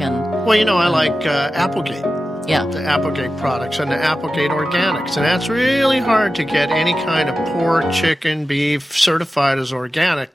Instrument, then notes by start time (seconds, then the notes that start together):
felt piano
Already playing: F#2 F#4 C#5
0.06 F#3 G#4 F5
0.33 F#4 D#5
0.57 A#3 C#4 F4 C#5
1.06 A#3 C#4 F#4 D#5
1.31 A#4 F#5
1.55 C#3 G#4 F5
2.03 A#3 C#4 F#4 D#5
2.49 F#2 F4 C#5
2.95 C#3 F#4 D#5
3.41 B3 C#4 G#4 F5
3.87 B3 C#4 B4 G#5
4.28 C#5 A#5
4.33 F3
4.39 C#6
4.50 B5
4.59 C#6
4.66 D#6
4.73 B3 C#4 F6
4.79 D#6
4.86 C#6
4.92 B5
5.00 A#5
5.09 G#5
5.17 A#1 A#4 F#5
5.64 A#2
5.84 B4 G#5
6.05 A#3 C#4 A#4 F#5
6.50 A#3 C#4 B4 G#5
6.71 D#5 B5
6.92 F#3 C#5 A#5
7.16 A#4 F#5
7.36 A#3 C#4 B4 G#5
7.59 G#4 F5
7.81 F#2 A#4 F#5